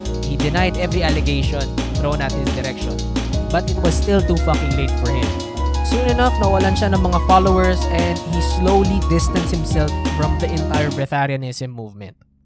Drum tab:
HH |x-x-x-x-x-x-x-o-|x-x-x-x-x-x-x-o-|x-x-x-x-x-x-x-o-|x-x-x-x-x-x-x-o-|
TB |-xx---x--xx--xx-|-xx---x--xx--xx-|-xx--xx--xx--xx-|-xx---x--xx--xx-|
SD |----o-------o---|----o-------o---|----o-------o---|----o-------o---|
BD |------o---o--o--|o-----o---------|------o---o--o--|o-----o---------|

HH |x-x-x-x-x-x-x-o-|x-x-x-x-x-x-x-o-|x-x-x-x-x-x-x-o-|x-x-x-x-x-x-x-o-|
TB |-xx---x--xx--xx-|-xx---x--xx--xx-|-xx--xx--xx--xx-|-xx---x--xx--xx-|
SD |----o-------o---|----o-------o---|----o-------o---|----o-------o---|
BD |------o---o--o--|o-----o---------|------o---o--o--|o-----o---------|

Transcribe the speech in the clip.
He denied every allegation thrown at his direction. But it was still too fucking late for him. Soon enough, nawalan siya ng mga followers and he slowly distanced himself from the entire breatharianism movement.